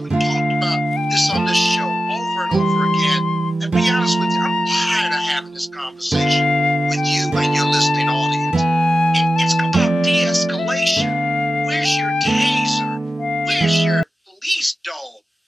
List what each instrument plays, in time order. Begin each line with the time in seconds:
Already playing: nylon-string guitar F4
0.10 nylon-string guitar D3 A3 F4
0.15 flute F5
0.97 flute G5
1.32 nylon-string guitar F3 A3 F4
1.37 flute A5
2.17 flute A#5
2.51 nylon-string guitar E3 G3 G4
2.57 flute C6
3.72 nylon-string guitar F3 A3 F4
3.77 flute A#5
4.99 flute A5
6.12 nylon-string guitar D3 B3 F4
6.16 flute F5
6.96 flute G5
7.32 nylon-string guitar D3 B3 F4, flute A5
8.53 nylon-string guitar E3 B3 E4
8.57 flute G#5
9.36 flute A5
9.74 nylon-string guitar F3 A3 C4, flute D5
10.59 flute E5
10.96 nylon-string guitar D3 A3 B3
11.01 flute F5
11.85 flute G5
12.25 nylon-string guitar D3 A3 B3, flute A5
13.19 flute F5
13.60 nylon-string guitar E3 G#3 B3
13.65 flute E5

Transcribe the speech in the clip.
We talked about this on this show over and over again. And be honest with you, I'm tired of having this conversation with you and your listening audience. It, it's about de escalation. Where's your taser? Where's your police dog?